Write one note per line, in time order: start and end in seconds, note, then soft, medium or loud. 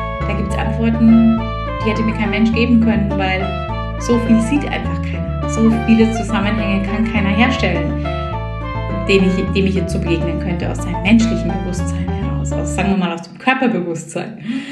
0.00 0.15 A1 medium
0.00 0.16 A3 medium
0.00 0.16 A4 medium
0.00 0.16 C#5 medium
0.00 0.61 C#5 loud
0.00 0.61 C#6 medium
0.20 0.47 C#2 medium
0.20 0.45 E3 medium
0.20 0.45 E4 medium
0.20 0.45 E5 loud
0.49 0.62 C#2 medium
0.49 0.61 A3 medium
0.49 0.62 A4 medium
0.49 0.62 C#5 medium
0.63 1.31 D2 medium
0.63 0.88 A3 medium
0.63 0.88 A4 medium
0.63 0.88 C#5 medium
0.93 1.05 D3 medium
0.93 1.05 D4 medium
0.93 1.05 D5 medium
1.08 1.31 F3 medium
1.08 1.31 F4 medium
1.08 1.36 E5 loud
1.08 1.32 F5 medium
1.08 1.35 E6 medium
1.36 1.77 A1 medium
1.36 1.61 A3 medium
1.36 1.61 A4 medium
1.36 1.65 D5 loud
1.36 1.61 A5 medium
1.36 1.64 D6 medium
1.66 1.78 D4 medium
1.66 2.10 C5 loud
1.66 1.78 D5 medium
1.66 2.11 C6 medium
1.66 1.78 D6 medium
1.80 2.47 A1 medium
1.80 1.93 A3 medium
1.80 1.93 A4 medium
1.80 1.93 A5 medium
1.95 2.18 E3 medium
1.95 2.19 E4 medium
1.95 2.19 E5 medium
2.11 2.24 A4 medium
2.11 2.24 A5 medium
2.24 2.47 G3 medium
2.24 2.47 G4 medium
2.24 2.51 G4 medium
2.24 2.48 G5 medium
2.24 2.52 G5 medium
2.52 2.93 E2 medium
2.52 2.76 C#4 medium
2.52 2.77 C#5 medium
2.52 2.77 C#6 medium
2.81 3.05 E3 medium
2.81 3.05 E4 medium
2.81 3.06 E5 medium
2.95 3.62 D2 medium
3.10 3.22 D3 medium
3.10 3.22 D4 loud
3.10 3.23 D5 medium
3.25 3.37 D3 medium
3.25 3.37 D4 medium
3.25 3.37 D5 medium
3.40 3.63 F3 medium
3.40 3.63 F4 medium
3.40 3.67 E5 loud
3.40 3.63 F5 medium
3.40 3.67 E6 loud
3.68 4.08 A1 medium
3.68 3.92 A3 medium
3.68 3.92 A4 medium
3.68 3.90 D5 loud
3.68 3.92 A5 medium
3.68 3.89 D6 medium
3.93 3.99 D5 medium
3.98 4.09 D4 medium
3.98 4.42 C5 loud
3.98 4.09 D5 medium
3.98 4.42 C6 medium
3.98 4.10 D6 medium
4.11 4.78 A1 medium
4.11 4.24 A3 medium
4.11 4.24 A4 medium
4.11 4.24 A5 medium
4.26 4.50 E3 medium
4.26 4.50 E4 medium
4.26 4.50 E5 medium
4.42 4.55 A4 medium
4.42 4.55 A5 medium
4.55 4.79 G3 medium
4.55 4.79 G4 medium
4.55 4.83 G4 medium
4.55 4.82 G5 medium
4.55 4.79 G5 medium
4.84 5.24 E2 medium
4.84 5.08 C#4 medium
4.84 5.08 C#5 medium
4.84 5.08 C#6 medium
5.13 5.37 E3 medium
5.13 5.37 E4 medium
5.13 5.37 E5 medium
5.27 5.94 D2 medium
5.27 5.41 E5 medium
5.27 5.42 E6 medium
5.42 5.54 D3 medium
5.42 5.54 D4 loud
5.42 5.69 D5 loud
5.42 5.55 D5 medium
5.42 5.69 D6 medium
5.56 5.68 D3 medium
5.56 5.68 D4 medium
5.56 5.69 D5 medium
5.71 5.95 F3 medium
5.71 5.95 F4 medium
5.71 6.12 G4 medium
5.71 5.95 F5 medium
5.71 6.15 G5 loud
5.99 6.40 A1 medium
5.99 6.24 A3 medium
5.99 6.24 A4 medium
5.99 6.24 A5 medium
6.14 6.21 F5 loud
6.29 6.41 D4 medium
6.29 6.41 D5 medium
6.29 6.43 E5 loud
6.29 6.41 D6 medium
6.29 6.42 E6 medium
6.42 7.09 A1 medium
6.42 6.55 A3 medium
6.42 6.55 A4 medium
6.42 6.56 D5 medium
6.42 6.55 A5 medium
6.42 6.56 D6 medium
6.57 6.82 E3 medium
6.57 6.82 E4 medium
6.57 6.87 C#5 medium
6.57 6.82 E5 medium
6.57 6.86 C#6 medium
6.87 7.10 G3 medium
6.87 7.11 G4 medium
6.87 7.01 C#5 medium
6.87 7.11 G5 medium
6.87 7.00 C#6 medium
7.03 7.16 A4 medium
7.03 7.16 A5 medium
7.15 7.56 E2 medium
7.15 7.40 C#4 medium
7.15 7.40 C#5 medium
7.15 7.24 C#5 medium
7.15 7.40 C#6 medium
7.15 7.24 C#6 medium
7.32 7.72 C#5 medium
7.32 7.72 C#6 medium
7.45 7.69 E3 medium
7.45 7.69 E4 medium
7.45 7.69 E5 medium
7.59 8.26 D2 medium
7.75 7.86 D3 medium
7.75 7.86 D4 loud
7.75 7.86 D5 loud
7.89 8.00 D3 medium
7.89 8.01 D4 medium
7.89 8.01 D5 medium
8.04 8.27 F3 medium
8.04 8.27 F4 medium
8.04 8.31 E5 loud
8.04 8.27 F5 medium
8.04 8.31 E6 medium
8.31 8.71 A1 medium
8.31 8.55 A3 medium
8.31 8.56 A4 medium
8.31 8.61 D5 loud
8.31 8.56 A5 medium
8.31 8.61 D6 medium
8.61 8.72 D4 medium
8.61 9.02 C5 loud
8.61 8.73 D5 medium
8.61 9.02 C6 medium
8.61 8.73 D6 medium
8.74 9.42 A1 medium
8.74 8.86 A3 medium
8.74 8.87 A4 medium
8.74 8.87 A5 medium
8.89 9.13 E3 medium
8.89 9.13 E4 medium
8.89 9.13 E5 medium
9.05 9.19 C#5 medium
9.05 9.19 C#6 medium
9.19 9.42 G3 medium
9.19 9.42 G4 medium
9.19 9.47 C#5 medium
9.19 9.43 G5 medium
9.19 9.46 C#6 medium
9.47 9.87 E2 medium
9.47 9.71 C#4 medium
9.47 9.71 C#5 medium
9.47 9.71 C#6 medium
9.76 10.00 E3 medium
9.76 10.00 E4 medium
9.76 10.00 E5 medium
9.90 10.57 D2 medium
10.06 10.17 D3 medium
10.06 10.18 D4 loud
10.06 10.18 D5 medium
10.20 10.44 D3 medium
10.20 10.44 D4 medium
10.20 10.44 D5 medium
10.50 10.73 F3 medium
10.50 10.73 F4 medium
10.50 10.73 F5 medium
10.62 11.03 A1 medium
10.78 10.90 D4 medium
10.78 10.90 D5 medium
10.78 10.90 D6 medium
10.93 11.16 A3 medium
10.93 11.17 A4 medium
10.93 11.17 A5 medium
11.05 11.73 A1 medium
11.20 11.44 E3 medium
11.20 11.44 E4 medium
11.20 11.45 E5 medium
11.49 11.73 G3 medium
11.49 11.73 G4 medium
11.49 11.73 G5 medium
11.77 12.05 E2 loud
11.77 12.02 C#4 medium
11.77 12.02 C#5 medium
11.77 12.03 C#6 medium
12.07 12.21 E2 medium
12.07 12.19 G3 medium
12.07 12.19 G4 medium
12.07 12.20 G5 medium
12.21 12.88 D2 medium
12.21 12.46 C#4 medium
12.21 12.46 C#5 medium
12.21 12.46 C#6 medium
12.51 12.75 D3 medium
12.51 12.75 D4 medium
12.51 12.75 D5 medium
12.80 12.94 F3 medium
12.80 12.94 F4 medium
12.80 12.94 F5 medium